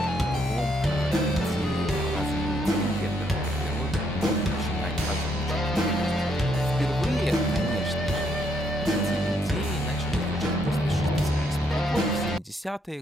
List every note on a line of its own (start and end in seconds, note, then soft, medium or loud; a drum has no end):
0.00 0.16 F1 loud
0.00 0.19 F2 loud
0.08 0.33 G#5 medium
0.19 0.80 C2 loud
0.19 0.82 C3 loud
0.19 kick loud
0.34 0.58 G5 medium
0.34 open hi-hat medium
0.59 0.84 F5 medium
0.84 1.33 D1 loud
0.84 1.35 D2 loud
0.84 1.10 D5 medium
0.84 kick loud
1.12 1.37 C5 medium
1.12 snare loud
1.12 open hi-hat medium
1.36 1.85 F1 loud
1.36 1.88 F2 loud
1.36 kick loud
1.40 1.64 A4 medium
1.64 1.88 G#4 medium
1.89 2.62 D1 medium
1.89 2.65 D2 loud
1.89 2.14 G4 medium
1.89 kick loud
1.89 open hi-hat medium
2.15 2.90 D4 medium
2.65 3.25 G1 loud
2.65 3.29 G2 medium
2.65 snare loud
2.65 open hi-hat medium
3.30 3.90 D1 loud
3.30 3.93 D2 loud
3.30 kick loud
3.44 open hi-hat medium
3.93 4.42 F1 loud
3.93 4.44 F2 loud
3.93 kick loud
4.21 snare loud
4.21 open hi-hat medium
4.46 4.94 D1 loud
4.46 4.96 D2 loud
4.46 kick loud
4.97 5.72 D1 loud
4.97 5.74 D2 loud
4.97 kick loud
4.97 crash loud
5.50 5.76 C5 medium
5.50 5.75 F5 loud
5.75 6.36 F1 loud
5.75 6.39 F2 loud
5.75 6.01 C5 medium
5.75 6.02 F5 loud
5.75 snare loud
5.75 open hi-hat medium
6.03 6.26 C5 medium
6.03 6.28 F5 medium
6.29 6.52 A4 medium
6.29 6.54 D5 medium
6.39 6.99 C2 loud
6.39 7.02 C3 loud
6.39 kick loud
6.54 6.78 A4 medium
6.54 6.80 D5 medium
6.54 open hi-hat medium
6.80 7.04 A4 medium
6.80 7.05 D5 medium
7.04 7.52 D1 loud
7.04 7.55 D2 medium
7.04 9.34 D5 loud
7.04 kick medium
7.31 snare loud
7.31 open hi-hat medium
7.56 8.05 F1 loud
7.56 8.08 F2 medium
7.56 kick loud
8.08 8.82 D1 medium
8.08 8.86 D2 loud
8.08 kick loud
8.08 open hi-hat medium
8.85 9.45 G1 loud
8.85 9.49 G2 loud
8.85 snare loud
8.85 open hi-hat medium
9.50 10.10 D1 loud
9.50 10.12 D2 loud
9.50 kick loud
9.63 open hi-hat medium
10.13 10.62 F1 loud
10.13 10.64 F2 medium
10.13 kick loud
10.42 snare medium
10.65 11.14 D1 loud
10.65 11.17 D2 loud
10.65 high tom medium
10.90 mid tom medium
11.04 floor tom loud
11.18 11.91 D1 loud
11.18 11.94 D2 loud
11.18 kick loud
11.18 crash medium
11.71 11.96 C5 loud
11.71 11.96 F5 loud
11.94 12.38 F1 loud
11.94 12.38 F2 loud
11.94 snare loud
11.94 open hi-hat medium
11.99 12.21 C5 medium
11.99 12.23 F5 medium
12.23 12.38 C5 medium
12.23 12.38 F5 medium